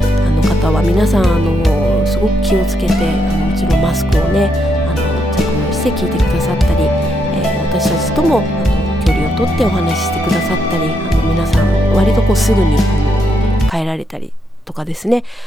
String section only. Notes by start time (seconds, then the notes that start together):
4.14 G4 D5 A5
6.61 C5
9.06 G4 E5 D6
11.56 A4 G5 B5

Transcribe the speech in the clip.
あの方は、皆さん、あの、すごく気をつけて、あの、もちろんマスクをね、あの、着用して聞いてくださったり、えー、私たちとも、あの、距離をとってお話ししてくださったり、あの、皆さん、割とこう、すぐに、あの、帰られたりとかですね、